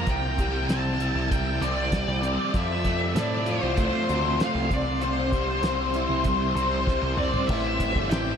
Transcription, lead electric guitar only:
Already playing: A#5
0.10 G5
0.70 A5
1.31 G5
1.62 D5
2.56 E5
3.18 D5
3.51 C5
3.80 C5
4.43 F5
4.74 D5
5.02 C5
6.56 C5
7.18 D5
7.47 E5
8.10 G5

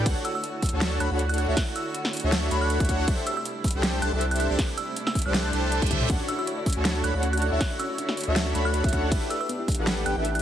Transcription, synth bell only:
0.25 E6
0.35 E6
1.00 F#6
1.29 F#6
1.38 F#6
1.57 F#6
1.76 E6
2.61 F#6
3.27 E6
3.37 E6
4.02 F#6
4.31 F#6
4.40 F#6
4.78 E6
5.07 E6
5.15 E6
5.26 F#6
6.28 E6
6.39 E6
7.04 F#6
7.33 F#6
7.42 F#6
7.61 F#6
7.79 E6
8.65 F#6
9.30 E6
9.41 E6
10.06 F#6
10.35 F#6

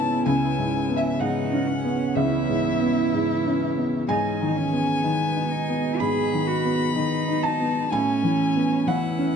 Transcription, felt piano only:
Already playing: C#2 G#2 B3 C#4 G#5 A5 B5
0.26 C#2 G#5
0.58 G#2
0.89 B3
0.96 E5
1.20 G#2 F#5
1.53 C#4
1.84 B3
2.16 C#2 E5
2.49 G#2
2.82 B3
3.14 G#2
3.46 C#4
3.77 B3
4.08 G#2 G#5
4.41 D#3
4.73 B3
5.04 D#3
5.37 D#4
5.69 B3
6.00 G#2 B5
6.33 D#3
6.65 B3
6.96 D#3
7.28 D#4
7.43 A5
7.60 B3
7.92 A2 G#5
8.23 E3
8.56 B3
8.87 E3 F#5
9.18 C#4

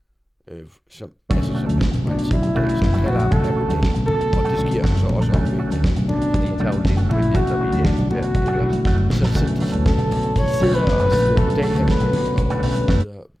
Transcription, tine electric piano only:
1.31 D3 F#3 A3 C#4
2.56 D3 F#3 A3 C#4
3.31 D3 F#3 A3 C#4
4.57 D3 F#3 A3 C#4
5.32 D3 F#3 A3 C#4
6.59 D3 F#3 A3 C#4
7.34 D3 F#3 A3 C#4
8.59 D3 F#3 A3 E4
9.35 D3 F#3 A3 C#4
10.59 D3 F#3 A3 C#4
11.35 D3 F#3 A3 C#4
12.62 D3 F#3 A3 C#4

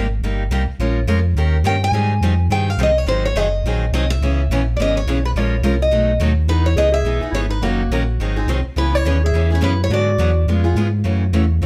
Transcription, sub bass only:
Already playing: G#1
0.22 G1
0.50 C2
0.68 C2
0.79 A#1
1.07 F2
1.35 D#2
1.63 G2
1.92 G#2
2.21 F2
2.50 G2
2.78 C2
3.06 G#1
3.34 F#1
3.63 A#1
3.92 C2
4.21 C#2
4.49 A#1
4.78 G#1
5.06 B1
5.35 A#1
5.62 C2
5.91 B1
6.19 D#2
6.48 E2
6.76 C#2
7.04 B1
7.21 B1
7.32 G#1
7.60 F#1
7.90 A#1
8.19 G#1
8.47 C2
8.64 C2
8.76 C#2
9.05 D#2
9.32 E2
9.62 F#2
9.90 G#2
10.18 E2
10.47 F2
10.75 G#2
11.04 F#2
11.32 E2
11.61 D#2

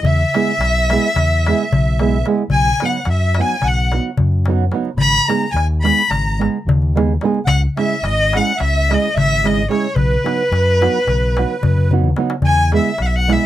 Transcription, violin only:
0.06 E5
2.52 G#5
2.85 F#5
3.11 E5
3.41 G#5
3.68 F#5
5.00 B5
5.28 A#5
5.52 G#5
5.83 B5
6.10 A#5
7.47 F#5
7.78 E5
8.06 D#5
8.36 F#5
8.63 E5
8.94 D#5
9.19 E5
9.47 D#5
9.71 C#5
9.96 B4
12.46 G#5
12.76 E5
13.02 F#5
13.06 E5
13.16 F#5
13.32 E5

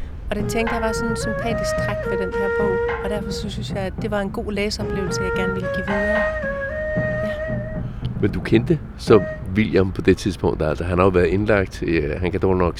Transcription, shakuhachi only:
0.40 G#4
0.60 C#5
0.67 A#4
1.21 C#5
1.42 F5
1.47 D#5
2.04 A#4
2.31 A#4
4.82 G#4
5.08 A#4
5.62 C#5
5.89 D#5
6.43 C#5
6.70 D#5
9.08 D#5

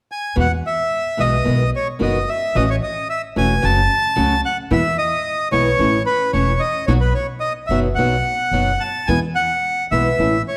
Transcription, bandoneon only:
0.12 G#5
0.40 F#5
0.67 E5
1.20 D#5
1.76 C#5
2.02 D#5
2.29 E5
2.56 D#5
2.70 C#5
2.83 D#5
3.10 E5
3.38 G#5
3.64 A5
4.45 F#5
4.72 E5
4.98 D#5
5.52 C#5
6.06 B4
6.33 C#5
6.60 D#5
6.87 C#5
7.01 B4
7.14 C#5
7.40 D#5
7.67 E5
7.95 F#5
8.80 A5
9.07 G#5
9.35 F#5
9.91 E5
10.48 C#5

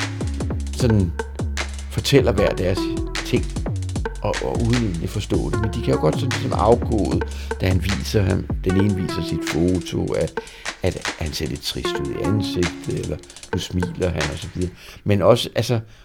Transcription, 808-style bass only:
Already playing: G#2
0.21 C#2
0.40 C#2
0.50 C#2
0.80 C#2
1.39 C#2
2.18 C#2
2.38 F#1
2.97 E1
3.36 F#1
3.56 F#1
3.66 F#2
3.96 F#1
4.55 A1
5.34 F#1
5.53 C#2
6.13 G#2
6.52 C#2
6.72 C#2
6.82 C#2
7.12 C#2
7.71 C#2
8.50 F#1

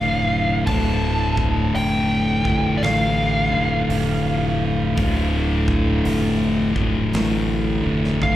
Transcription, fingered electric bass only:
Already playing: F1
0.67 D1
1.74 F1
2.82 A1
3.51 F1
3.88 F1
4.97 D1
6.05 F1
7.14 A1
7.84 F1
8.22 F1

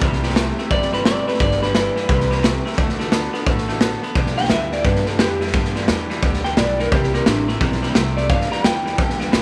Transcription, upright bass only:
0.01 C2
0.71 G1
1.40 G1
2.09 C2
2.78 D2
3.46 A1
4.15 B1
4.51 D2
4.85 G2
5.19 F2
5.54 G2
5.89 E2
6.23 D2
6.57 B1
6.92 C2
7.26 A1
7.61 B1
7.95 C2
8.30 G2
8.51 muted upright bass stroke
8.64 E2
8.98 D2
9.33 C#2

